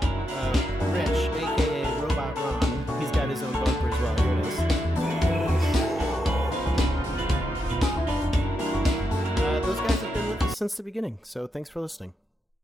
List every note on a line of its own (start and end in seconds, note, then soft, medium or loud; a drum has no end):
0.00 0.22 F#1 loud
0.00 2.08 A#3 medium
0.00 0.39 C#4 medium
0.00 0.21 D4 medium
0.00 2.08 E4 medium
0.00 0.22 E4 medium
0.00 2.08 F#4 medium
0.00 0.22 A#4 medium
0.00 kick loud
0.00 closed hi-hat medium
0.27 0.43 D4 medium
0.27 0.42 E4 medium
0.27 0.41 A#4 medium
0.27 open hi-hat medium
0.42 0.51 F#1 medium
0.42 0.51 D4 soft
0.42 0.52 E4 medium
0.42 0.53 A#4 medium
0.42 closed hi-hat soft
0.53 0.73 D4 medium
0.53 0.68 E4 medium
0.53 0.66 A#4 medium
0.53 kick loud
0.53 snare loud
0.53 closed hi-hat medium
0.68 0.78 F#1 medium
0.68 muted clean electric guitar stroke soft
0.79 1.01 F#2 medium
0.79 1.54 E3 soft
0.79 1.54 G3 medium
0.79 1.54 A#3 soft
0.79 1.54 D4 medium
0.79 muted clean electric guitar stroke soft
0.79 open hi-hat medium
0.95 1.04 D4 medium
0.95 1.05 E4 medium
0.95 1.06 A#4 medium
0.95 closed hi-hat soft
1.05 1.32 C#2 medium
1.05 1.26 D4 medium
1.05 1.20 E4 medium
1.05 1.19 A#4 medium
1.05 1.32 A#4 loud
1.05 kick loud
1.05 closed hi-hat medium
1.20 muted clean electric guitar stroke soft
1.31 1.52 A#1 loud
1.31 1.37 A#4 loud
1.31 muted clean electric guitar stroke soft
1.31 open hi-hat medium
1.43 1.46 G#4 medium
1.43 1.58 A#4 medium
1.43 closed hi-hat soft
1.47 1.57 D4 medium
1.47 1.57 E4 medium
1.47 1.59 A4 loud
1.58 1.83 A#4 medium
1.58 muted clean electric guitar stroke medium
1.58 kick loud
1.58 snare loud
1.58 closed hi-hat medium
1.72 muted clean electric guitar stroke soft
1.83 2.04 A#1 medium
1.83 2.03 D4 medium
1.83 1.98 E4 medium
1.83 1.99 A4 medium
1.83 1.97 A#4 medium
1.83 open hi-hat medium
1.98 2.11 A#4 medium
1.98 muted clean electric guitar stroke medium
1.98 closed hi-hat soft
2.09 2.30 B1 loud
2.09 6.21 D3 medium
2.09 4.16 A3 medium
2.09 4.16 B3 medium
2.09 2.29 D4 medium
2.09 2.29 A4 medium
2.09 2.37 B4 loud
2.09 2.30 C#5 loud
2.09 kick loud
2.09 closed hi-hat medium
2.36 2.51 D4 medium
2.36 2.90 A4 loud
2.36 2.50 A4 medium
2.36 2.48 C#5 medium
2.36 open hi-hat medium
2.50 2.59 B1 medium
2.50 2.60 D4 medium
2.50 2.61 A4 medium
2.50 2.62 C#5 medium
2.50 closed hi-hat soft
2.61 2.81 D4 medium
2.61 2.77 A4 medium
2.61 2.75 C#5 medium
2.61 kick loud
2.61 snare loud
2.61 closed hi-hat medium
2.76 2.85 B1 medium
2.76 muted clean electric guitar stroke soft
2.87 3.08 B2 medium
2.87 3.24 D3 soft
2.87 3.24 A3 soft
2.87 3.24 C#4 medium
2.87 3.13 F#4 medium
2.87 muted clean electric guitar stroke soft
2.87 open hi-hat medium
3.01 3.12 D4 medium
3.01 3.13 A4 medium
3.01 3.14 C#5 medium
3.01 closed hi-hat soft
3.13 3.34 B2 medium
3.13 3.33 D4 medium
3.13 3.56 F#4 medium
3.13 3.28 A4 medium
3.13 3.27 C#5 loud
3.13 kick loud
3.13 closed hi-hat medium
3.28 muted clean electric guitar stroke soft
3.39 muted clean electric guitar stroke soft
3.39 open hi-hat medium
3.54 3.63 B1 medium
3.54 3.65 D4 medium
3.54 3.93 A4 loud
3.54 3.65 A4 medium
3.54 3.65 C#5 medium
3.54 closed hi-hat soft
3.66 muted clean electric guitar stroke soft
3.66 kick loud
3.66 snare loud
3.66 closed hi-hat medium
3.80 3.89 D2 medium
3.80 muted clean electric guitar stroke soft
3.92 4.03 C#2 medium
3.92 4.11 D4 medium
3.92 4.06 A4 medium
3.92 4.16 B4 medium
3.92 4.05 C#5 medium
3.92 open hi-hat medium
4.06 4.16 D2 medium
4.06 muted clean electric guitar stroke soft
4.06 closed hi-hat soft
4.17 4.38 E2 medium
4.17 6.24 E3 medium
4.17 4.53 F#3 medium
4.17 4.37 G3 medium
4.17 4.54 G3 medium
4.17 4.37 D4 medium
4.17 4.54 D4 medium
4.17 6.24 E4 medium
4.17 6.24 F#4 medium
4.17 4.56 F#4 medium
4.17 4.38 F#4 medium
4.17 kick loud
4.17 closed hi-hat medium
4.17 tambourine soft
4.43 4.59 G3 medium
4.43 4.58 D4 medium
4.43 4.57 F#4 medium
4.43 open hi-hat medium
4.43 tambourine medium
4.58 4.67 E2 medium
4.58 4.68 G3 medium
4.58 4.69 D4 medium
4.58 4.97 E4 medium
4.58 4.70 F#4 medium
4.58 closed hi-hat soft
4.69 4.89 G3 medium
4.69 4.84 D4 medium
4.69 4.83 F#4 medium
4.69 kick loud
4.69 snare loud
4.69 closed hi-hat medium
4.69 tambourine medium
4.84 4.93 E2 medium
4.84 muted clean electric guitar stroke soft
4.96 5.16 E3 medium
4.96 5.23 D4 medium
4.96 muted clean electric guitar stroke soft
4.96 open hi-hat medium
4.96 tambourine medium
5.10 5.20 G3 medium
5.10 5.21 D4 medium
5.10 5.22 F#4 medium
5.10 closed hi-hat medium
5.21 5.42 F#2 medium
5.21 5.41 G3 medium
5.21 5.36 D4 medium
5.21 5.49 E4 medium
5.21 5.35 F#4 loud
5.21 kick loud
5.21 closed hi-hat medium
5.21 tambourine medium
5.36 muted clean electric guitar stroke soft
5.48 5.69 E2 medium
5.48 5.61 F#4 medium
5.48 muted clean electric guitar stroke soft
5.48 open hi-hat medium
5.48 tambourine soft
5.62 5.72 G3 medium
5.62 5.74 D4 medium
5.62 5.73 D4 medium
5.62 5.74 F#4 medium
5.62 closed hi-hat soft
5.74 6.01 E4 medium
5.74 muted clean electric guitar stroke soft
5.74 kick loud
5.74 snare loud
5.74 closed hi-hat medium
5.74 tambourine loud
5.88 muted clean electric guitar stroke soft
5.99 6.20 B1 loud
5.99 6.19 G3 medium
5.99 6.14 D4 medium
5.99 6.11 D4 medium
5.99 6.12 F#4 medium
5.99 open hi-hat medium
5.99 tambourine soft
6.11 6.26 F#4 medium
6.11 6.14 G4 medium
6.11 muted clean electric guitar stroke medium
6.11 closed hi-hat soft
6.25 6.46 C#2 loud
6.25 8.32 C#3 medium
6.25 8.32 B3 medium
6.25 6.50 C#4 medium
6.25 6.45 D#4 medium
6.25 8.32 D#4 medium
6.25 6.45 F4 medium
6.25 8.31 F4 medium
6.25 6.46 B4 medium
6.25 kick loud
6.25 closed hi-hat medium
6.25 tambourine soft
6.51 8.29 F3 medium
6.51 8.29 B3 soft
6.51 6.67 D#4 medium
6.51 8.29 D#4 medium
6.51 6.67 F4 medium
6.51 6.66 F4 medium
6.51 6.65 B4 medium
6.51 open hi-hat medium
6.51 tambourine medium
6.65 6.75 C#2 loud
6.65 7.14 C#4 medium
6.65 6.77 D#4 medium
6.65 6.78 F4 medium
6.65 6.79 B4 medium
6.65 closed hi-hat soft
6.78 6.98 C#2 medium
6.78 6.97 D#4 medium
6.78 6.93 F4 medium
6.78 6.92 B4 medium
6.78 kick loud
6.78 snare loud
6.78 closed hi-hat medium
6.78 tambourine medium
6.93 muted clean electric guitar stroke soft
7.04 muted clean electric guitar stroke soft
7.04 open hi-hat medium
7.04 tambourine medium
7.18 7.28 D#4 soft
7.18 7.29 F4 medium
7.18 7.30 B4 medium
7.18 closed hi-hat soft
7.29 7.50 C#3 medium
7.29 7.49 D#4 medium
7.29 7.45 F4 medium
7.29 7.43 B4 medium
7.29 kick loud
7.29 closed hi-hat medium
7.29 tambourine medium
7.45 muted clean electric guitar stroke soft
7.55 muted clean electric guitar stroke soft
7.55 open hi-hat medium
7.70 7.79 B2 medium
7.70 7.80 D#4 medium
7.70 7.81 F4 medium
7.70 7.82 B4 medium
7.70 closed hi-hat soft
7.81 7.97 G#4 medium
7.81 muted clean electric guitar stroke soft
7.81 kick loud
7.81 snare loud
7.81 closed hi-hat medium
7.81 tambourine medium
7.96 8.05 D2 medium
7.96 8.08 E4 medium
7.96 muted clean electric guitar stroke soft
8.07 8.19 F#1 medium
8.07 8.58 D4 medium
8.07 8.26 D#4 medium
8.07 8.21 F4 medium
8.07 8.20 B4 medium
8.07 open hi-hat medium
8.07 tambourine soft
8.21 8.31 F1 loud
8.21 muted clean electric guitar stroke soft
8.21 closed hi-hat soft
8.33 8.54 F#1 loud
8.33 10.39 A#3 medium
8.33 8.54 D4 medium
8.33 8.54 E4 medium
8.33 10.39 E4 medium
8.33 10.39 F#4 medium
8.33 8.55 A#4 medium
8.33 kick loud
8.33 closed hi-hat medium
8.33 tambourine soft
8.58 9.33 E3 medium
8.58 9.33 G3 soft
8.58 9.33 A#3 medium
8.58 8.73 D4 medium
8.58 9.33 D4 medium
8.58 8.73 E4 medium
8.58 8.72 A#4 medium
8.58 open hi-hat medium
8.58 tambourine medium
8.66 8.74 F4 medium
8.73 8.83 F#1 medium
8.73 8.83 D4 medium
8.73 8.84 E4 medium
8.73 9.12 F#4 medium
8.73 8.85 A#4 medium
8.73 closed hi-hat soft
8.84 9.04 D4 medium
8.84 8.99 E4 medium
8.84 8.98 A#4 medium
8.84 kick loud
8.84 snare loud
8.84 closed hi-hat medium
8.84 tambourine medium
8.99 9.09 F#1 medium
8.99 muted clean electric guitar stroke soft
9.10 9.38 F#2 medium
9.10 9.23 A4 medium
9.10 muted clean electric guitar stroke soft
9.10 open hi-hat medium
9.10 tambourine medium
9.25 9.35 D4 medium
9.25 9.36 E4 medium
9.25 9.37 A#4 medium
9.25 closed hi-hat soft
9.36 9.57 C#2 medium
9.36 9.56 D4 medium
9.36 9.51 E4 medium
9.36 9.64 A#4 medium
9.36 9.50 A#4 medium
9.36 kick loud
9.36 closed hi-hat medium
9.36 tambourine medium
9.51 muted clean electric guitar stroke soft
9.63 9.83 A#1 medium
9.63 9.77 C#5 loud
9.63 muted clean electric guitar stroke soft
9.63 open hi-hat medium
9.63 tambourine soft
9.77 9.88 D4 medium
9.77 9.88 E4 medium
9.77 9.89 A#4 medium
9.77 10.26 C#5 loud
9.77 closed hi-hat soft
9.89 muted clean electric guitar stroke soft
9.89 kick loud
9.89 snare loud
9.89 closed hi-hat medium
9.89 tambourine loud
10.04 10.13 D4 medium
10.04 10.15 E4 medium
10.04 10.15 A#4 medium
10.14 10.35 A#1 medium
10.14 10.34 D4 medium
10.14 10.30 E4 medium
10.14 10.29 A#4 loud
10.14 open hi-hat medium
10.14 tambourine soft
10.29 muted clean electric guitar stroke medium
10.29 closed hi-hat soft
10.40 10.54 B1 loud
10.40 10.54 D3 medium
10.40 10.54 A3 medium
10.40 10.54 B3 medium
10.40 10.54 D4 medium
10.40 10.54 F#4 loud
10.40 10.54 A4 medium
10.40 10.54 C#5 loud
10.40 kick loud
10.40 closed hi-hat medium
10.40 tambourine soft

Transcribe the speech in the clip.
uh, Rich, aka Robot Ron. He's got his own bumper as well. Here it is. Uh, those guys have been with us since the beginning, so thanks for listening.